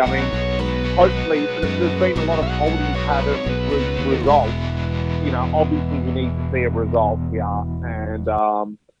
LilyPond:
<<
  \new Staff \with { instrumentName = "Lead electric guitar" } { \time 4/4 \key e \major \tempo 4 = 114 fis''16 cis''8. b'2. | r8 fis''4 cis''16 b'16 b'16 cis''16 b'4. | r1 | r1 | }
  \new Staff \with { instrumentName = "Overdriven electric guitar" } { \time 4/4 \key e \major <b, fis b dis' fis'>4. <b, fis b dis' fis'>4. <b, fis b dis' fis'>4 | <b, fis b dis' fis'>4. <b, fis b dis' fis'>4. <b, fis b dis' fis'>4 | <e, b, e gis b e'>1~ | <e, b, e gis b e'>1 | }
  \new Staff \with { instrumentName = "Steel-string acoustic guitar" } { \time 4/4 \key e \major <b, dis gis b fis'>8 <gis b fis'>8 <b, dis gis b fis'>8 <gis b fis'>8 <dis gis b fis'>8 <gis b fis'>8 <b, dis gis b fis'>8 <gis b fis'>8 | <b, dis gis b fis'>8 <gis b fis'>8 <b, dis gis b fis'>8 <gis b fis'>8 <dis gis b fis'>8 <gis b fis'>8 <b, dis gis b fis'>8 <gis b fis'>8 | <e, b, e gis b e'>1~ | <e, b, e gis b e'>1 | }
  \new Staff \with { instrumentName = "Fingered electric bass" } { \clef bass \time 4/4 \key e \major b,,8 b,,2 r8 fis,4 | b,,8 b,,2 b,,8 cis,8 dis,8 | e,,1~ | e,,1 | }
>>